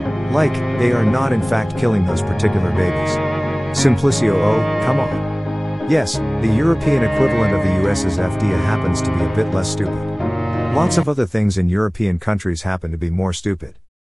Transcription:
Already playing: F4 D#5 G#5
0.04 G#1 C3 F3 G#3 C4 C5
0.39 F3 G#3 C4
0.73 F3 G#3 C4
1.07 F3 G#3 C4
1.41 F3 G#3 C4
1.75 F3 G#3 C4
2.07 F#1 G#2 F#3 G#3 A#3 F#4 A#4 C#5
2.42 F#3 G#3 A#3
2.75 D#3 F#3 G#3 A#3
3.09 F#3 G#3 A#3
3.42 F#3 G#3 A#3
3.76 C#3 F#3 G#3 A#3
4.09 G#1 D#3 F3 G#3 C#4 F4 G#4
4.43 F3 G#3 C#4
4.77 F3 G#3 C#4
5.11 G#1 G#3 C4 D#4 C5
5.45 G#3 C4 D#4
5.80 G#3 C4 D#4
6.13 C#2 G#2 D#3 G#3 C#4 D#4 C#5
6.48 G#3 C#4 D#4
6.82 D#3 G#3 C#4 D#4
7.16 G#3 C#4 D#4
7.50 D#3 G#3 C#4 D#4
7.84 C#3 G#3 C#4 D#4
8.17 G#1 C3 D#3 G#3 C4 D#4 G#4 C5
8.51 G#3 C4 D#4
8.85 D#3 G#3 C4 D#4
9.18 G#3 C4 D#4
9.52 D#3 G#3 C4 D#4
9.86 G#3 C4 D#4
10.19 F#1 A#2 F#3 D#4 F4 A#4 D#5 F5
10.53 F#3 D#4 F4
10.86 F3 F#3 A#3 D#4 F4

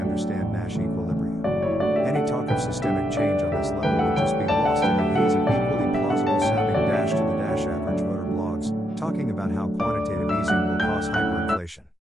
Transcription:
Already playing: A4 F#5
0.04 F#3 A3 D4
0.40 A1
0.75 E3 A3 C#4
1.11 E3 A3 C#4
1.44 F#1 F#4 D5
1.62 E4 C#5
1.80 D3 A3 D4 F#4 D5
1.96 G4 E5
2.15 D3 A3 D4 A4 F#5
2.48 B1 B4 G5
2.82 D3 G3 D4 G4 E5
3.17 D3 G3 D4 G4 D5
3.52 C#2 G4 E5
3.83 E3 G3 A3 B4 G5
3.99 A4 F#5
4.16 E3 G3 A3 C#5 G5
4.48 D2 D5 A5
4.65 A4 F#5
4.82 D3 F#3 A3 B4 G5
4.99 G4 E5
5.15 D3 F#3 A3 A4 F#5
5.47 B1 G4 D5
5.79 D3 G3 B3
5.94 G4 E5
6.10 D3 G3 B3 A4 F#5
6.27 C#5 A5
6.42 A1 C#5 G5
6.57 A4 F#5
6.74 E3 A3 C#4 F#4 D5
6.93 G4 E5
7.11 E3 A3 C#4 E4 C#5
7.47 D2 F#4 C#5
7.80 E5
7.87 F#3 A3 D4 F#4 D5
8.27 F#3 A3 D4
8.65 A2
9.04 F#3 A3 D4
9.44 F#3 A3 D4
9.80 D2 D5 D6
10.16 F#3 A3 D4
10.29 E5 E6
10.48 F#3 A3 D4 F#5 F#6
10.80 D2 G5 G6
11.14 A3 C#4 E4 F#5 F#6
11.49 A3 C#4 E4 E5 E6

